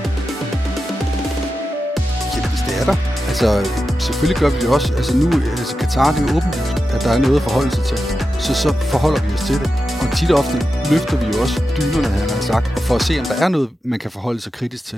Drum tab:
HH |x-x-o-x-x-x-o-x-x-x-o-x---------|x-x-o-x-x-x-o-x-x-x-o-x-x-x-o-x-|x-x-o-x-x-x-o-x-x-x-o-x-x-x-o-x-|x-x-o-x-x-x-o-x-x-x-o-x-x-x-o-x-|
SH |--------------------------------|x---x-x-x-x-x-x-x---x-x-x---x-x-|x---x-x-x-x-x-x-x---x-x-x---x-x-|x---x-x-x-x-x-x-x---x-x-x---x-x-|
CP |--------------------------------|--------x---------------x-------|--------x---------------x-------|--------x---------------x-------|
SD |o-o-o-o-o-o-o-o-oooooooo--------|------------r-------------r-----|------------------r-r-----------|------------r-------------r-----|
T2 |------o-------------------------|--------------------------------|--------------------------------|--------------------------------|
CG |--------------------o-----------|--------------------------------|--------------------------------|--------------------------------|
BD |o-------o-------o---o-----------|o-------o-------o-------o-------|o-------o-------o---o---o-------|o-------o-------o-------o-------|

HH |x-x-o-x-x-x-o-x-x-o-o-x-x-x-o-x-|x-x-o-x-x-x-o-x-x-x-o-x-x-x-o-x-|x-x-o-x-x-x-o-x-x-x-o-x-x-x-o-x-|
SH |x-x-x-x-x-x-x-x-x---x-x-x---x-x-|x---x-x-x-x-x-x-x---x-x-x---x-x-|x---x-x-x-x-x-x-x---x-x-x---x-x-|
CP |--------x-----------x---x-------|--------x---------------x-------|--------x---------------x-------|
SD |------------------r-r-----------|------------r-------------r-----|------------------r-r-----------|
T2 |--------------------------------|--------------------------------|--------------------------------|
CG |--------------------------------|--------------------------------|--------------------------------|
BD |o-------o-------o---o---o-------|o-------o-------o-------o-------|o-------o-------o---o---o-------|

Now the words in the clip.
Jamen, hvis det er der. Altså, selvfølgelig gør vi det også. Altså nu, altså Katar, det er jo åbenlyst, at der er noget at forholde sig til. Så så forholder vi os til det. Og tit og ofte løfter vi jo også dynerne, han har sagt, og for at se, om der er noget, man kan forholde sig kritisk til.